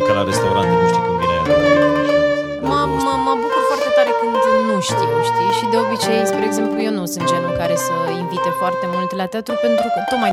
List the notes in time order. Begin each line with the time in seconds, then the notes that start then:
Already playing: D3 C5
0.28 C5
0.33 A#2 A#4
0.37 A#4
0.62 F3
0.93 A#3
1.18 C5
1.22 C5
1.45 D3 D5
1.50 D5
1.60 D5
1.66 D5
1.72 D5
1.76 C5
1.82 D5
1.89 D5
1.95 D5
2.06 D5
2.63 A#4
2.68 G4
2.78 A#4
3.22 A#4
3.49 C5
3.78 D5
4.07 A#4
4.34 C5
4.89 A#2 A#4
4.93 A#4
4.98 G4
5.05 A#4
5.27 G4
5.49 A#4
5.75 C5
5.81 A#5 C6
5.88 F5 G5
5.92 C5 D5
5.98 G3 A#4
6.03 G4
6.13 G4
6.19 G4
6.28 G4
6.33 D4 G4
6.42 G4
6.48 G4
6.58 G4
6.65 G4
6.72 G4
6.80 G4
7.19 C3 C5
7.48 D5
7.64 D5
7.76 C5
8.08 G4
8.21 A#4
8.37 C5
8.93 C5
9.50 D5
9.78 F5
9.98 G5
10.08 G5
10.13 G5
10.22 F5
10.27 F5